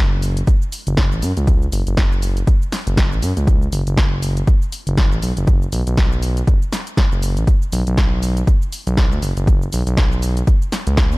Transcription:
Already playing: F#1
0.22 open hi-hat, shaker
0.37 closed hi-hat, shaker
0.47 kick, closed hi-hat, shaker
0.62 shaker
0.72 open hi-hat, shaker
0.87 F#1, closed hi-hat, shaker
0.97 kick, snare, closed hi-hat, shaker
1.12 A1, shaker
1.22 F#2, open hi-hat, shaker
1.37 C#2, closed hi-hat, shaker
1.47 kick, closed hi-hat, shaker
1.62 shaker
1.72 F#1, open hi-hat, shaker
1.87 F#1, closed hi-hat, shaker
1.97 kick, snare, closed hi-hat, shaker
2.12 shaker
2.22 open hi-hat, shaker
2.37 closed hi-hat, shaker
2.47 kick, closed hi-hat, shaker
2.62 shaker
2.72 snare, open hi-hat, shaker
2.87 F#1, closed hi-hat, shaker
2.97 kick, snare, closed hi-hat, shaker
3.12 A1, shaker
3.22 F#2, open hi-hat, shaker
3.37 C#2, closed hi-hat, shaker
3.47 kick, closed hi-hat, shaker
3.62 shaker
3.72 F#1, open hi-hat, shaker
3.87 F#1, closed hi-hat, shaker
3.97 kick, snare, closed hi-hat, shaker
4.22 open hi-hat, shaker
4.37 closed hi-hat, shaker
4.47 kick, closed hi-hat, shaker
4.62 shaker
4.72 open hi-hat, shaker
4.87 F#1, closed hi-hat, shaker
4.97 kick, snare, closed hi-hat, shaker
5.12 A1, shaker
5.22 B1, open hi-hat, shaker
5.37 F#1, closed hi-hat, shaker
5.47 kick, closed hi-hat, shaker
5.62 shaker
5.72 B1, open hi-hat, shaker
5.87 B1, closed hi-hat, shaker
5.97 kick, snare, closed hi-hat, shaker
6.12 shaker
6.22 open hi-hat, shaker
6.37 closed hi-hat, shaker
6.47 F#1, kick, closed hi-hat, shaker
6.62 shaker
6.73 snare, open hi-hat, shaker
6.87 closed hi-hat, shaker
6.97 kick, snare, closed hi-hat, shaker
7.12 F#1, shaker
7.22 open hi-hat, shaker
7.37 A1, closed hi-hat, shaker
7.47 kick, closed hi-hat, shaker
7.62 shaker
7.72 B1, open hi-hat, shaker
7.87 B1, closed hi-hat, shaker
7.97 kick, snare, closed hi-hat, shaker
8.22 open hi-hat, shaker
8.37 closed hi-hat, shaker
8.47 kick, closed hi-hat, shaker
8.62 shaker
8.72 open hi-hat, shaker
8.87 B1, closed hi-hat, shaker
8.97 kick, snare, closed hi-hat, shaker
9.12 D2, shaker
9.22 F#1, open hi-hat, shaker
9.37 F#1, closed hi-hat, shaker
9.47 kick, closed hi-hat, shaker
9.62 shaker
9.72 B1, open hi-hat, shaker
9.87 B1, closed hi-hat, shaker
9.97 kick, snare, closed hi-hat, shaker
10.12 shaker
10.22 open hi-hat, shaker
10.37 closed hi-hat, shaker
10.47 kick, closed hi-hat, shaker
10.62 shaker
10.72 snare, open hi-hat, shaker
10.87 C#2, closed hi-hat, shaker
10.97 kick, snare, closed hi-hat, shaker
11.12 E2, shaker

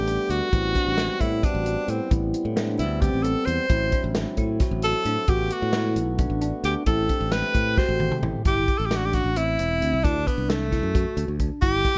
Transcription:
Already playing: A1 G3 A3 B3 G4
0.07 D4, closed hi-hat
0.29 D2 F#4, closed hi-hat
0.53 A1 G3 B3 C4 E4, kick, closed hi-hat
0.75 D4, kick, snare, closed hi-hat
0.87 A1
0.98 snare, closed hi-hat
1.21 A2 E4, kick, closed hi-hat
1.43 D4 F#4, kick, closed hi-hat
1.55 A1
1.66 closed hi-hat
1.88 A2 C4 E4, closed hi-hat
2.11 A1 G3 B3 C4 E4, kick, closed hi-hat
2.34 closed hi-hat
2.45 A2
2.56 D4, snare, closed hi-hat
2.79 D2 E4, closed hi-hat
3.01 C4 G4, kick, closed hi-hat
3.13 A1
3.23 C4 A4, closed hi-hat
3.45 E2 C5, closed hi-hat
3.70 A1 F#3 C4 E4, kick, closed hi-hat
3.92 D4, kick, closed hi-hat
4.04 A1
4.15 snare, closed hi-hat
4.37 A2 E4, kick, closed hi-hat
4.60 F#4, kick, snare, closed hi-hat
4.71 A1
4.82 A4, closed hi-hat
5.05 A2 D4, closed hi-hat
5.28 A1 A3 B3 F#4 G4, kick, closed hi-hat
5.50 F#4, closed hi-hat
5.62 A2
5.73 E4, snare, closed hi-hat
5.96 B1, closed hi-hat
6.19 D4, kick, closed hi-hat
6.30 A1
6.41 D4, closed hi-hat
6.64 D2 G4, closed hi-hat
6.86 A1 A3 C4 E4 G4 A4, kick, closed hi-hat
7.09 D4, kick, closed hi-hat
7.21 A1
7.32 B4, snare, closed hi-hat
7.54 A2 E4, kick, closed hi-hat
7.77 F#4 C5, kick, snare
7.89 A1
8.00 high tom
8.11 mid tom
8.23 A1 E4, mid tom
8.45 G1 E4 G4, kick, closed hi-hat
8.68 kick, closed hi-hat
8.78 A1 A4
8.86 G4
8.91 D4, snare, closed hi-hat
8.96 F#4
9.05 G4
9.13 F#4, kick, snare, closed hi-hat
9.24 A1
9.36 C4 E4, closed hi-hat
9.59 E1 C4, closed hi-hat
9.82 D2, closed hi-hat
9.93 C2
10.04 D2 D4 E4, kick, closed hi-hat
10.27 B3 D4, kick, closed hi-hat
10.38 C2
10.50 A3, snare, closed hi-hat
10.72 E4, kick, snare, closed hi-hat
10.83 F#2
10.95 F#4, kick, closed hi-hat
11.17 D2, closed hi-hat
11.28 D2
11.40 D4, kick, closed hi-hat
11.61 G1 E4 G4, kick, closed hi-hat
11.85 kick, snare, closed hi-hat

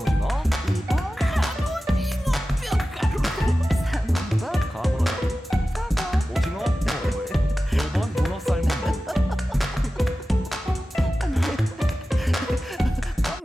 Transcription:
0.07 G1 G5, kick, cabasa
0.22 closed hi-hat, cabasa
0.30 finger snap, open hi-hat
0.45 D2, closed hi-hat, cabasa
0.52 clap, cabasa
0.67 G2, finger snap, cabasa
0.75 open hi-hat
0.90 F#5, kick, closed hi-hat, cabasa
0.98 finger snap, cabasa
1.13 cabasa
1.21 E5, kick, open hi-hat
1.36 D2, closed hi-hat, cabasa
1.43 clap, cabasa
1.59 D5, kick, cabasa
1.66 open hi-hat
1.81 closed hi-hat, cabasa
1.89 B1 D5, kick, cabasa
2.04 closed hi-hat, cabasa
2.12 finger snap, open hi-hat
2.27 F#1, closed hi-hat, cabasa
2.34 clap, cabasa
2.49 F#1, finger snap, cabasa
2.57 open hi-hat
2.72 F#5, kick, closed hi-hat, cabasa
2.80 finger snap, cabasa
2.96 cabasa
3.02 A5, kick, open hi-hat
3.18 F#1, closed hi-hat, cabasa
3.25 clap, cabasa
3.40 F#1 A5, kick, cabasa
3.48 E2, open hi-hat
3.63 closed hi-hat, cabasa
3.71 A1 E5, kick, cabasa
3.85 closed hi-hat, cabasa
3.93 finger snap, open hi-hat
4.09 E2, closed hi-hat, cabasa
4.16 clap, cabasa
4.31 A2, finger snap, cabasa
4.39 open hi-hat
4.54 D5, kick, closed hi-hat, cabasa
4.62 finger snap, cabasa
4.77 cabasa
4.84 C5, kick, open hi-hat
4.99 E2, closed hi-hat, cabasa
5.07 clap, cabasa
5.22 B4, kick, cabasa
5.30 open hi-hat
5.45 closed hi-hat, cabasa
5.53 D1 F#5, kick, cabasa
5.67 closed hi-hat, cabasa
5.75 finger snap, open hi-hat
5.91 A1, closed hi-hat, cabasa
5.98 clap, cabasa
6.13 D2, finger snap, cabasa
6.21 open hi-hat
6.36 E5, kick, closed hi-hat, cabasa
6.44 finger snap, cabasa
6.59 cabasa
6.66 D5, kick, open hi-hat
6.81 A1, closed hi-hat, cabasa
6.89 clap, cabasa
7.04 B4, kick, cabasa
7.12 open hi-hat
7.27 closed hi-hat, cabasa
7.34 G1 D5, kick, cabasa
7.49 closed hi-hat, cabasa
7.57 finger snap, open hi-hat
7.72 D2, closed hi-hat, cabasa
7.80 clap, cabasa
7.95 G2, finger snap, cabasa
8.03 open hi-hat
8.17 B4, kick, closed hi-hat, cabasa
8.25 finger snap, cabasa
8.40 cabasa
8.48 B4, kick, open hi-hat
8.63 D2, closed hi-hat, cabasa
8.71 clap, cabasa
8.86 A4, kick, cabasa
8.93 open hi-hat
9.09 closed hi-hat, cabasa
9.16 B1 D5, kick, cabasa
9.31 closed hi-hat, cabasa
9.39 finger snap, open hi-hat
9.54 F#1, closed hi-hat, cabasa
9.62 clap, cabasa
9.77 F#1, finger snap, cabasa
9.84 open hi-hat
10.00 B4, kick, closed hi-hat, cabasa
10.06 finger snap, cabasa
10.22 closed hi-hat, cabasa
10.30 B1 A4, kick, open hi-hat
10.45 closed hi-hat, cabasa
10.52 clap, cabasa
10.68 F#4, kick, cabasa
10.75 open hi-hat
10.91 closed hi-hat, cabasa
10.98 A1 E5, kick, cabasa
11.13 closed hi-hat, cabasa
11.21 finger snap, open hi-hat
11.36 E2, closed hi-hat, cabasa
11.43 clap, cabasa
11.59 A2, finger snap, cabasa
11.66 open hi-hat
11.81 D5, kick, closed hi-hat, cabasa
11.89 finger snap, cabasa
12.04 cabasa
12.12 C5, kick, open hi-hat
12.27 E2, closed hi-hat, cabasa
12.34 clap, cabasa
12.50 B4, kick, cabasa
12.57 open hi-hat
12.72 closed hi-hat, cabasa
12.80 D1 F#5, kick, cabasa
12.95 closed hi-hat, cabasa
13.03 finger snap, open hi-hat
13.18 A1, closed hi-hat, cabasa
13.25 clap, cabasa

